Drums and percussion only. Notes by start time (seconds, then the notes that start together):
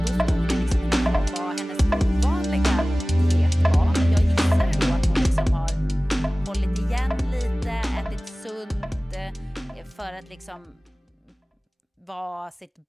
0.07 closed hi-hat
0.20 low woodblock
0.28 kick, closed hi-hat
0.50 snare, closed hi-hat
0.71 kick, closed hi-hat
0.93 snare, clap, closed hi-hat
1.06 low woodblock
1.15 low woodblock
1.27 closed hi-hat
1.36 closed hi-hat
1.58 open hi-hat
1.79 kick, closed hi-hat
1.92 low woodblock
2.01 kick, closed hi-hat
2.23 closed hi-hat
2.44 closed hi-hat
2.66 snare, clap, closed hi-hat
2.79 low woodblock
3.00 closed hi-hat
3.09 closed hi-hat
3.30 open hi-hat
3.52 closed hi-hat
3.65 low woodblock
3.74 kick, closed hi-hat
3.95 snare, closed hi-hat
4.17 kick, closed hi-hat
4.39 snare, clap, closed hi-hat
4.52 low woodblock
4.60 low woodblock
4.73 closed hi-hat
4.82 snare, closed hi-hat
5.03 kick, open hi-hat
5.16 snare
5.25 kick, closed hi-hat
5.38 low woodblock
5.47 kick, closed hi-hat
5.68 closed hi-hat
5.90 closed hi-hat
6.11 snare, closed hi-hat
6.24 low woodblock
6.46 closed hi-hat
6.55 closed hi-hat
6.76 closed hi-hat
6.98 closed hi-hat
7.11 low woodblock
7.19 kick, closed hi-hat
7.41 closed hi-hat
7.62 kick, closed hi-hat
7.84 snare, closed hi-hat
7.97 low woodblock
8.06 low woodblock
8.18 closed hi-hat
8.27 closed hi-hat
8.49 closed hi-hat
8.70 kick, closed hi-hat
8.83 low woodblock
8.92 kick, closed hi-hat
9.13 closed hi-hat
9.35 closed hi-hat
9.57 snare, closed hi-hat
9.69 low woodblock
9.91 closed hi-hat
10.00 closed hi-hat
10.21 closed hi-hat
10.43 closed hi-hat
10.56 low woodblock
10.65 kick, closed hi-hat
10.86 snare, closed hi-hat
11.08 kick, closed hi-hat
11.29 snare, closed hi-hat
11.42 low woodblock
11.51 low woodblock
11.64 closed hi-hat
11.73 closed hi-hat
11.94 closed hi-hat